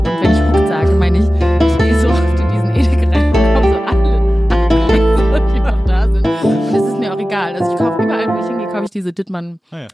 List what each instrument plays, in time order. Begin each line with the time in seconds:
Already playing: grand piano A3 E4 G4 C#5
0.05 nylon-string guitar E3 E4
0.22 808-style bass D2, grand piano D3 D4 E5, nylon-string guitar A3 A4
0.27 grand piano F4
0.54 nylon-string guitar G3 G4
0.82 808-style bass D2
1.41 nylon-string guitar F3 F4
1.60 nylon-string guitar E3 E4
1.79 808-style bass D2, nylon-string guitar A3 A4
2.08 nylon-string guitar F3 F4
2.47 808-style bass A2
2.76 808-style bass D2
3.15 nylon-string guitar D4 D5
3.32 808-style bass A1, grand piano A3 E4 G4, nylon-string guitar A3 A4
3.36 grand piano C#5
3.63 808-style bass C#2, nylon-string guitar G3 G4
3.92 808-style bass A1
4.50 nylon-string guitar F3 F4
4.70 nylon-string guitar E3 E4
4.89 808-style bass A1, nylon-string guitar A3 A4
5.18 nylon-string guitar G3 G4
5.86 808-style bass A1
6.24 nylon-string guitar E3 E4
6.42 grand piano D3 D4 E5, nylon-string guitar A3 A4
6.46 grand piano F4
6.73 nylon-string guitar G3 G4
7.60 nylon-string guitar F3 F4
7.80 nylon-string guitar E3 E4
7.99 nylon-string guitar A3 A4
8.28 nylon-string guitar F3 F4